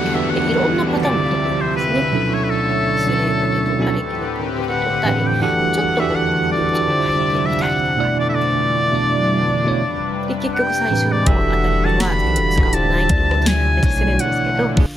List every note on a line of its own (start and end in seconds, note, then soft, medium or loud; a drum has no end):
0.00 1.01 E2 medium
0.00 1.01 D3 medium
0.00 0.13 E3 medium
0.00 2.09 G3 medium
0.00 1.01 A3 medium
0.00 0.14 B3 medium
0.00 0.14 D4 medium
0.00 0.15 F#4 medium
0.00 0.16 G4 medium
0.00 1.04 A4 loud
0.00 0.16 F#5 loud
0.00 1.01 F#5 medium
0.00 downlifter medium
0.13 0.78 E3 medium
0.13 0.79 B3 medium
0.13 0.79 D4 medium
0.13 0.79 F#4 medium
0.13 0.80 G4 medium
0.13 0.80 B4 medium
0.13 0.31 E5 medium
0.30 0.86 F#5 loud
0.86 1.02 E3 medium
0.86 1.02 B3 medium
0.86 1.03 D4 medium
0.86 1.03 F#4 medium
0.86 1.03 G4 medium
0.86 1.04 B4 medium
1.02 2.11 D2 medium
1.02 2.11 C3 medium
1.02 2.03 D3 medium
1.02 2.11 F3 medium
1.02 2.03 C4 medium
1.02 2.04 E4 medium
1.02 2.04 F4 medium
1.02 1.11 F#4 medium
1.02 1.62 D5 loud
1.02 3.92 E5 medium
1.11 2.08 G4 medium
1.61 1.75 C5 medium
1.76 2.35 B4 medium
2.11 2.96 B2 medium
2.11 3.93 D3 medium
2.11 2.96 F#3 medium
2.11 3.93 A3 medium
2.11 2.96 C#4 medium
2.11 2.97 D4 medium
2.11 2.97 E4 medium
2.11 2.97 A4 medium
2.11 3.93 C#5 medium
2.34 2.45 C#5 medium
2.44 2.51 B4 medium
2.49 4.43 A4 loud
3.05 3.71 B2 medium
3.05 3.71 F#3 medium
3.05 3.72 C#4 medium
3.05 3.72 D4 medium
3.05 3.72 E4 medium
3.05 3.73 A4 medium
3.79 3.95 B2 medium
3.79 3.95 F#3 medium
3.79 3.95 C#4 medium
3.79 3.96 D4 medium
3.79 3.96 E4 medium
3.79 3.96 A4 loud
3.95 5.40 A2 medium
3.95 6.85 D3 medium
3.95 5.40 C4 medium
3.95 5.40 G4 medium
3.95 5.40 B4 medium
4.69 5.28 F#5 loud
5.04 5.38 A2 medium
5.04 5.38 E3 medium
5.04 5.39 C4 medium
5.04 5.39 D4 medium
5.04 5.39 G4 medium
5.04 5.40 B4 medium
5.26 5.41 G5 medium
5.40 6.86 E2 medium
5.40 5.93 E3 loud
5.40 6.86 G3 medium
5.40 6.86 A3 medium
5.40 5.93 D4 medium
5.40 5.93 F#4 medium
5.40 5.94 G4 medium
5.40 5.94 A4 loud
5.40 6.86 F#5 medium
5.40 6.01 F#5 loud
5.98 6.64 E3 medium
5.98 6.64 D4 medium
5.98 6.65 F#4 medium
5.98 6.65 G4 medium
5.98 6.65 A4 medium
5.98 6.17 E5 medium
6.15 6.51 F#5 loud
6.52 7.47 D5 loud
6.72 6.87 E3 medium
6.72 6.86 D4 medium
6.72 6.88 F#4 medium
6.72 6.89 G4 medium
6.72 6.89 A4 medium
6.87 7.96 D2 medium
6.87 7.96 C3 medium
6.87 7.88 D3 medium
6.87 7.96 F3 medium
6.87 7.96 G3 medium
6.87 7.89 D4 medium
6.87 7.89 E4 medium
6.87 7.89 F4 medium
6.87 7.90 G4 medium
6.87 7.90 C5 medium
6.87 7.96 E5 medium
7.46 7.63 E5 loud
7.62 8.19 F#5 loud
7.97 8.81 B2 medium
7.97 9.78 D3 medium
7.97 9.78 E3 medium
7.97 9.78 A3 medium
7.97 8.82 A3 medium
7.97 11.23 D4 medium
7.97 8.82 D4 medium
7.97 8.83 E4 medium
7.97 8.83 D5 medium
8.19 8.28 D5 medium
8.29 8.36 E5 medium
8.35 10.28 D5 loud
8.91 9.56 B2 medium
8.91 9.57 A3 medium
8.91 9.57 D4 medium
8.91 9.58 E4 medium
8.91 9.58 D5 medium
9.64 9.80 B2 medium
9.64 9.80 A3 medium
9.64 9.81 D4 medium
9.64 9.81 E4 medium
9.64 9.82 C#5 loud
9.80 11.25 C3 medium
9.80 13.79 G3 medium
9.80 11.25 B4 medium
10.54 11.13 G5 loud
10.89 11.23 A2 medium
10.89 11.24 E3 medium
10.89 11.24 C4 medium
10.89 11.24 D4 medium
10.89 11.25 G4 medium
10.89 11.25 B4 medium
11.12 11.29 D5 loud
11.26 12.23 E1 loud
11.26 12.72 D3 medium
11.26 11.78 E3 medium
11.26 12.72 A3 medium
11.26 11.78 D4 medium
11.26 11.79 F#4 medium
11.26 11.79 G4 medium
11.26 11.80 A4 loud
11.26 11.87 E5 loud
11.26 12.72 F#5 medium
11.26 kick loud
11.26 closed hi-hat medium
11.84 12.49 E3 medium
11.84 12.50 D4 medium
11.84 12.50 F#4 medium
11.84 12.50 G4 medium
11.84 12.51 A4 medium
11.84 12.02 A5 loud
12.00 12.75 B5 loud
12.00 snare loud
12.21 12.38 B1 loud
12.36 12.57 E1 loud
12.36 closed hi-hat medium
12.57 13.08 D1 loud
12.57 12.73 E3 medium
12.57 12.72 D4 medium
12.57 12.74 F#4 medium
12.57 12.74 G4 medium
12.57 12.74 A4 medium
12.57 kick loud
12.72 13.82 C3 medium
12.72 13.73 D3 medium
12.72 13.82 F3 medium
12.72 13.74 D4 medium
12.72 13.74 E4 medium
12.72 13.75 F4 medium
12.72 13.75 G4 medium
12.72 13.75 C5 medium
12.72 13.82 E5 medium
12.72 13.48 A5 loud
12.72 closed hi-hat medium
13.09 13.80 D2 loud
13.09 kick loud
13.09 closed hi-hat medium
13.31 cross-stick medium
13.46 14.21 G#5 loud
13.46 snare loud
13.46 closed hi-hat medium
13.82 14.18 B1 loud
13.82 14.67 B2 medium
13.82 14.86 D3 medium
13.82 14.86 E3 medium
13.82 14.86 A3 medium
13.82 14.67 A3 medium
13.82 14.86 D4 medium
13.82 14.67 D4 medium
13.82 14.68 E4 medium
13.82 14.68 C#5 medium
13.82 kick loud
13.82 closed hi-hat medium
14.19 14.67 F#5 loud
14.19 closed hi-hat medium
14.76 14.86 B2 medium
14.76 14.86 A3 medium
14.76 14.86 D4 medium
14.76 14.86 E4 medium
14.76 14.86 G#4 medium
14.76 kick loud